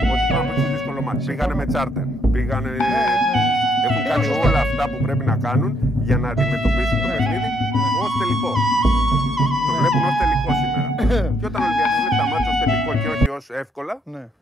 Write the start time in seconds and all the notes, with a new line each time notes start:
0.02 F#5, taiko, taiko high
0.30 C#5, taiko mid, taiko high
0.36 B4
0.44 C#5, taiko high
0.57 taiko mid, taiko high
0.85 taiko high
0.99 taiko mid, taiko high
1.13 taiko mid, taiko high
1.41 taiko, taiko high
1.54 taiko mid, taiko high
1.68 taiko mid, taiko high
1.96 taiko mid, taiko high
2.10 taiko high
2.24 taiko, taiko low-mid, taiko high
2.38 taiko low-mid
2.52 taiko low-mid, taiko high
2.66 taiko high
2.79 G#5, taiko rim, taiko high
3.08 taiko rim
3.21 taiko high
3.34 F#5, taiko low-mid, taiko high
3.63 taiko high
3.77 taiko high
3.89 E5, taiko low-mid, taiko high
4.17 C#5, taiko low-mid, taiko high
4.32 taiko high
4.44 taiko, taiko low-mid, taiko mid, taiko high
4.73 taiko high
4.87 taiko high
5.00 taiko low-mid, taiko mid, taiko high
5.13 taiko low-mid, taiko mid
5.27 taiko low-mid, taiko mid, taiko high
5.43 taiko high
5.54 taiko low-mid, taiko mid, taiko high
5.82 taiko, taiko low-mid, taiko mid, taiko high
5.96 taiko low-mid, taiko mid, taiko high
6.10 taiko, taiko low-mid, taiko mid, taiko high
6.37 E5, taiko low-mid, taiko mid, taiko high
6.52 taiko high
6.65 taiko, taiko high
6.92 taiko low-mid, taiko high
7.07 taiko high
7.19 F#5, taiko low-mid, taiko high
7.26 G#5
7.32 F#5
7.47 taiko high
7.61 taiko low-mid, taiko high
7.73 B5, taiko low-mid, taiko high
8.01 C#6, taiko high
8.15 taiko low-mid, taiko high
8.30 taiko low-mid, taiko high
8.55 B5, taiko low-mid, taiko high
8.71 taiko high
8.82 C#6, taiko, taiko high
9.12 taiko mid, taiko high
9.26 taiko high
9.37 B5, taiko mid, taiko high
9.46 C#6
9.51 B5
9.68 taiko high
9.80 taiko mid, taiko high
9.93 G#5, taiko mid, taiko high
10.22 taiko
10.35 taiko mid
10.48 F#5, taiko mid, taiko high
10.76 taiko mid, taiko high
10.90 taiko high
11.03 taiko, taiko low-mid, taiko high
11.16 taiko low-mid
11.30 taiko low-mid, taiko high
11.45 taiko high
11.58 G#5, taiko rim, taiko high
11.85 taiko rim, taiko high
11.99 taiko high
12.12 F#5, taiko low-mid, taiko high
12.20 G#5
12.27 F#5
12.34 G#5
12.39 F#5, taiko, taiko high
12.53 taiko high
12.66 E5, taiko low-mid, taiko high
12.87 E5
12.94 C#5, taiko low-mid, taiko high
13.07 taiko high
13.21 taiko, taiko low-mid, taiko mid, taiko high